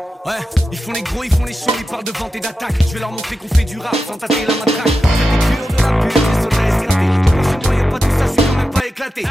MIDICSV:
0, 0, Header, 1, 3, 480
1, 0, Start_track
1, 0, Tempo, 744417
1, 367, Time_signature, 6, 3, 24, 8
1, 5675, End_track
2, 0, Start_track
2, 0, Title_t, "Picked electric bass"
2, 0, Program_c, 0, 34
2, 3253, Note_on_c, 0, 33, 89
2, 3550, Note_off_c, 0, 33, 0
2, 3730, Note_on_c, 0, 33, 87
2, 3878, Note_off_c, 0, 33, 0
2, 3972, Note_on_c, 0, 33, 77
2, 4120, Note_off_c, 0, 33, 0
2, 4202, Note_on_c, 0, 33, 81
2, 4353, Note_off_c, 0, 33, 0
2, 4446, Note_on_c, 0, 42, 88
2, 4685, Note_on_c, 0, 30, 98
2, 4695, Note_off_c, 0, 42, 0
2, 4835, Note_off_c, 0, 30, 0
2, 4933, Note_on_c, 0, 30, 79
2, 5080, Note_off_c, 0, 30, 0
2, 5168, Note_on_c, 0, 30, 76
2, 5317, Note_off_c, 0, 30, 0
2, 5406, Note_on_c, 0, 30, 83
2, 5555, Note_off_c, 0, 30, 0
2, 5646, Note_on_c, 0, 42, 77
2, 5675, Note_off_c, 0, 42, 0
2, 5675, End_track
3, 0, Start_track
3, 0, Title_t, "Drums"
3, 365, Note_on_c, 9, 36, 100
3, 367, Note_on_c, 9, 42, 76
3, 430, Note_off_c, 9, 36, 0
3, 431, Note_off_c, 9, 42, 0
3, 608, Note_on_c, 9, 42, 53
3, 673, Note_off_c, 9, 42, 0
3, 846, Note_on_c, 9, 36, 63
3, 848, Note_on_c, 9, 42, 51
3, 911, Note_off_c, 9, 36, 0
3, 913, Note_off_c, 9, 42, 0
3, 1084, Note_on_c, 9, 42, 66
3, 1086, Note_on_c, 9, 37, 80
3, 1149, Note_off_c, 9, 42, 0
3, 1150, Note_off_c, 9, 37, 0
3, 1329, Note_on_c, 9, 42, 52
3, 1393, Note_off_c, 9, 42, 0
3, 1570, Note_on_c, 9, 42, 58
3, 1634, Note_off_c, 9, 42, 0
3, 1808, Note_on_c, 9, 36, 111
3, 1810, Note_on_c, 9, 42, 76
3, 1873, Note_off_c, 9, 36, 0
3, 1875, Note_off_c, 9, 42, 0
3, 2049, Note_on_c, 9, 42, 55
3, 2114, Note_off_c, 9, 42, 0
3, 2287, Note_on_c, 9, 42, 54
3, 2288, Note_on_c, 9, 36, 67
3, 2351, Note_off_c, 9, 42, 0
3, 2353, Note_off_c, 9, 36, 0
3, 2531, Note_on_c, 9, 38, 45
3, 2595, Note_off_c, 9, 38, 0
3, 2772, Note_on_c, 9, 38, 58
3, 2836, Note_off_c, 9, 38, 0
3, 2892, Note_on_c, 9, 38, 52
3, 2956, Note_off_c, 9, 38, 0
3, 3011, Note_on_c, 9, 38, 77
3, 3075, Note_off_c, 9, 38, 0
3, 3131, Note_on_c, 9, 38, 63
3, 3195, Note_off_c, 9, 38, 0
3, 3249, Note_on_c, 9, 36, 117
3, 3249, Note_on_c, 9, 49, 88
3, 3313, Note_off_c, 9, 36, 0
3, 3313, Note_off_c, 9, 49, 0
3, 3485, Note_on_c, 9, 42, 51
3, 3549, Note_off_c, 9, 42, 0
3, 3726, Note_on_c, 9, 42, 56
3, 3791, Note_off_c, 9, 42, 0
3, 3968, Note_on_c, 9, 42, 67
3, 3969, Note_on_c, 9, 38, 101
3, 4032, Note_off_c, 9, 42, 0
3, 4034, Note_off_c, 9, 38, 0
3, 4212, Note_on_c, 9, 42, 57
3, 4277, Note_off_c, 9, 42, 0
3, 4451, Note_on_c, 9, 42, 68
3, 4516, Note_off_c, 9, 42, 0
3, 4687, Note_on_c, 9, 36, 106
3, 4687, Note_on_c, 9, 42, 84
3, 4752, Note_off_c, 9, 36, 0
3, 4752, Note_off_c, 9, 42, 0
3, 4924, Note_on_c, 9, 42, 61
3, 4988, Note_off_c, 9, 42, 0
3, 5166, Note_on_c, 9, 42, 59
3, 5230, Note_off_c, 9, 42, 0
3, 5404, Note_on_c, 9, 42, 75
3, 5405, Note_on_c, 9, 38, 98
3, 5468, Note_off_c, 9, 42, 0
3, 5469, Note_off_c, 9, 38, 0
3, 5645, Note_on_c, 9, 42, 54
3, 5675, Note_off_c, 9, 42, 0
3, 5675, End_track
0, 0, End_of_file